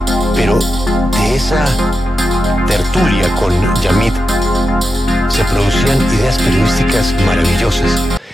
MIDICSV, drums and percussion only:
0, 0, Header, 1, 2, 480
1, 0, Start_track
1, 0, Key_signature, -4, "minor"
1, 0, Tempo, 526316
1, 1747, Time_signature, 4, 2, 24, 8
1, 7454, End_track
2, 0, Start_track
2, 0, Title_t, "Drums"
2, 64, Note_on_c, 9, 54, 78
2, 156, Note_off_c, 9, 54, 0
2, 187, Note_on_c, 9, 54, 49
2, 278, Note_off_c, 9, 54, 0
2, 311, Note_on_c, 9, 54, 40
2, 402, Note_off_c, 9, 54, 0
2, 552, Note_on_c, 9, 54, 91
2, 644, Note_off_c, 9, 54, 0
2, 667, Note_on_c, 9, 54, 49
2, 759, Note_off_c, 9, 54, 0
2, 793, Note_on_c, 9, 54, 40
2, 884, Note_off_c, 9, 54, 0
2, 1028, Note_on_c, 9, 54, 90
2, 1119, Note_off_c, 9, 54, 0
2, 1148, Note_on_c, 9, 54, 44
2, 1239, Note_off_c, 9, 54, 0
2, 1270, Note_on_c, 9, 54, 35
2, 1361, Note_off_c, 9, 54, 0
2, 1514, Note_on_c, 9, 54, 79
2, 1605, Note_off_c, 9, 54, 0
2, 1626, Note_on_c, 9, 54, 45
2, 1717, Note_off_c, 9, 54, 0
2, 1755, Note_on_c, 9, 54, 38
2, 1846, Note_off_c, 9, 54, 0
2, 1990, Note_on_c, 9, 54, 85
2, 2081, Note_off_c, 9, 54, 0
2, 2106, Note_on_c, 9, 54, 50
2, 2198, Note_off_c, 9, 54, 0
2, 2225, Note_on_c, 9, 54, 42
2, 2316, Note_off_c, 9, 54, 0
2, 2470, Note_on_c, 9, 54, 97
2, 2561, Note_off_c, 9, 54, 0
2, 2593, Note_on_c, 9, 54, 46
2, 2684, Note_off_c, 9, 54, 0
2, 2705, Note_on_c, 9, 54, 40
2, 2796, Note_off_c, 9, 54, 0
2, 2947, Note_on_c, 9, 54, 84
2, 3038, Note_off_c, 9, 54, 0
2, 3068, Note_on_c, 9, 54, 54
2, 3159, Note_off_c, 9, 54, 0
2, 3191, Note_on_c, 9, 54, 35
2, 3282, Note_off_c, 9, 54, 0
2, 3425, Note_on_c, 9, 54, 91
2, 3516, Note_off_c, 9, 54, 0
2, 3551, Note_on_c, 9, 54, 50
2, 3642, Note_off_c, 9, 54, 0
2, 3673, Note_on_c, 9, 54, 38
2, 3764, Note_off_c, 9, 54, 0
2, 3907, Note_on_c, 9, 54, 93
2, 3998, Note_off_c, 9, 54, 0
2, 4028, Note_on_c, 9, 54, 52
2, 4119, Note_off_c, 9, 54, 0
2, 4149, Note_on_c, 9, 54, 42
2, 4240, Note_off_c, 9, 54, 0
2, 4389, Note_on_c, 9, 54, 90
2, 4480, Note_off_c, 9, 54, 0
2, 4510, Note_on_c, 9, 54, 53
2, 4601, Note_off_c, 9, 54, 0
2, 4634, Note_on_c, 9, 54, 41
2, 4725, Note_off_c, 9, 54, 0
2, 4864, Note_on_c, 9, 54, 93
2, 4955, Note_off_c, 9, 54, 0
2, 4990, Note_on_c, 9, 54, 53
2, 5081, Note_off_c, 9, 54, 0
2, 5104, Note_on_c, 9, 54, 38
2, 5195, Note_off_c, 9, 54, 0
2, 5349, Note_on_c, 9, 54, 90
2, 5440, Note_off_c, 9, 54, 0
2, 5471, Note_on_c, 9, 54, 48
2, 5562, Note_off_c, 9, 54, 0
2, 5590, Note_on_c, 9, 54, 38
2, 5681, Note_off_c, 9, 54, 0
2, 5822, Note_on_c, 9, 54, 87
2, 5913, Note_off_c, 9, 54, 0
2, 5948, Note_on_c, 9, 54, 47
2, 6039, Note_off_c, 9, 54, 0
2, 6067, Note_on_c, 9, 54, 37
2, 6158, Note_off_c, 9, 54, 0
2, 6307, Note_on_c, 9, 54, 98
2, 6398, Note_off_c, 9, 54, 0
2, 6430, Note_on_c, 9, 54, 47
2, 6521, Note_off_c, 9, 54, 0
2, 6549, Note_on_c, 9, 54, 39
2, 6640, Note_off_c, 9, 54, 0
2, 6789, Note_on_c, 9, 54, 87
2, 6880, Note_off_c, 9, 54, 0
2, 6912, Note_on_c, 9, 54, 51
2, 7003, Note_off_c, 9, 54, 0
2, 7038, Note_on_c, 9, 54, 38
2, 7130, Note_off_c, 9, 54, 0
2, 7264, Note_on_c, 9, 54, 89
2, 7355, Note_off_c, 9, 54, 0
2, 7389, Note_on_c, 9, 54, 51
2, 7454, Note_off_c, 9, 54, 0
2, 7454, End_track
0, 0, End_of_file